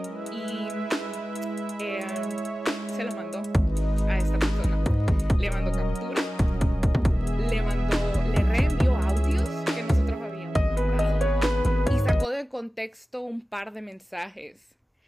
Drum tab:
HH |x-----x-----x-----x-----x-----x-----x-----x--x--|x-----x-x-x-x-x-x-x-----x-----x-----x-----x--x--|x-----x-----x-----x-----x-----x-----x-----x--x--|x-----x-----x-----x-----x-----x-----x-----x-----|
CP |------------------------x-----------------------|------------------------x-----------------------|------------------------x-----------------------|------------------------x-----------------------|
SD |------------------------o-----------------------|------------------------o-----------------------|------------------------o-----------------------|------------------------o-----------------------|
BD |------------------------------------------------|------------------------------------------------|o-----------------------------------o-----o-----|o-----------------------------o-----o-----o--o--|

HH |x-----x-----x-----x-----x-----x-----x-----x--x--|x-----x-x-x-x-x-x-x-----x-----x-----------------|x-----x-----x-----x-----x-----x-----x-----x--x--|
CP |------------------------x-----------------------|------------------------x-----------------------|------------------------x-----------------------|
SD |------------------------o-----------------------|------------------------o-----------------------|------------------------o-----------------------|
BD |o-----------------------------------o-----o-----|o-----------------------------o-----------------|o-----------------------------------o-----o-----|